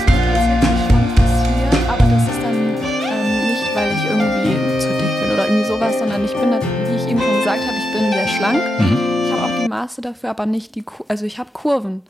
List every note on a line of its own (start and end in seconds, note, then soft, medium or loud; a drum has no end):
0.07 0.81 A#1 loud
0.07 0.36 A#2 medium
0.07 0.36 F3 medium
0.07 0.36 A#3 medium
0.07 0.35 D4 medium
0.07 1.14 F4 loud
0.07 0.33 F4 loud
0.07 kick loud
0.07 ride loud
0.35 0.62 A#3 medium
0.35 0.63 D4 medium
0.35 0.62 F4 medium
0.35 ride medium
0.62 0.90 F3 medium
0.62 0.90 A#3 medium
0.62 0.90 D4 medium
0.62 0.88 F4 medium
0.62 snare loud
0.62 ride loud
0.89 1.02 A#2 medium
0.89 1.17 A#3 medium
0.89 1.17 D4 medium
0.89 1.17 F4 medium
0.89 kick medium
0.89 ride medium
1.16 1.91 A#1 medium
1.16 1.72 A#2 medium
1.16 1.70 F3 medium
1.16 1.71 A#3 medium
1.16 1.73 D4 medium
1.16 1.73 F4 medium
1.16 kick loud
1.16 ride loud
1.45 ride medium
1.71 1.99 F3 medium
1.71 1.99 A#3 medium
1.71 1.99 D4 medium
1.71 1.97 F4 medium
1.71 snare loud
1.71 ride loud
1.98 2.24 A#2 medium
1.98 2.27 A#3 soft
1.98 2.27 D4 soft
1.98 2.26 F4 medium
1.98 kick medium
1.98 ride medium
2.26 2.81 C3 medium
2.26 2.79 D#3 medium
2.26 2.81 C4 medium
2.26 2.81 D4 loud
2.26 2.82 G4 medium
2.80 3.62 D#3 medium
2.80 3.65 C4 medium
2.80 3.63 D4 medium
2.80 3.61 G4 medium
2.80 3.10 D5 loud
3.09 3.79 A5 loud
3.62 3.90 C4 soft
3.62 3.91 D4 soft
3.62 3.90 G4 medium
3.78 4.21 G5 loud
3.90 4.17 D#3 medium
3.90 4.18 C4 medium
3.90 4.17 D4 medium
3.90 4.16 G4 medium
4.17 4.44 C4 soft
4.17 4.45 D4 medium
4.17 4.44 G4 medium
4.17 4.49 F5 medium
4.45 4.99 C3 medium
4.45 4.97 D#3 medium
4.45 4.99 C4 medium
4.45 5.00 G4 medium
4.45 6.37 D#5 loud
4.98 5.81 D#3 medium
4.98 5.84 C4 medium
4.98 5.80 G4 medium
5.81 6.07 C4 soft
5.81 6.09 D4 medium
5.81 6.08 G4 medium
6.07 6.35 D#3 medium
6.07 6.36 C4 medium
6.07 6.35 D4 medium
6.07 6.33 G4 medium
6.35 6.62 C4 medium
6.35 6.63 D4 medium
6.35 6.62 G4 medium
6.61 7.16 C3 medium
6.61 7.16 F3 medium
6.61 7.16 A3 medium
6.61 7.18 C4 medium
6.61 7.18 A4 loud
7.16 7.98 F3 medium
7.16 7.99 A3 medium
7.16 7.99 C4 medium
7.16 7.96 A4 medium
7.16 7.45 C5 loud
7.43 8.13 A5 loud
7.97 8.24 A3 soft
7.97 8.26 C4 medium
7.97 8.25 A4 medium
8.12 8.56 G5 loud
8.25 8.52 F3 medium
8.25 8.53 A3 medium
8.25 8.53 C4 medium
8.25 8.52 A4 medium
8.53 8.82 A3 soft
8.53 8.81 C4 medium
8.53 8.80 A4 medium
8.53 8.81 F5 medium
8.80 9.35 A#2 medium
8.80 9.34 F3 medium
8.80 9.36 C4 medium
8.80 9.37 D4 medium
8.80 9.36 F4 medium
8.80 9.67 D5 loud
9.35 9.67 F3 medium
9.35 9.67 C4 medium
9.35 9.67 D4 medium
9.35 9.67 F4 medium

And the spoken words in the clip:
ist mir tatsächlich schon passiert, aber das ist dann ähm, nicht, weil ich irgendwie zu dick bin oder irgendwie sowas, sondern ich bin, wie ich eben schon gesagt habe, ich bin sehr schlank. Mhm. Ich habe auch die Maße dafür, aber nicht die, Ku- also ich habe Kurven.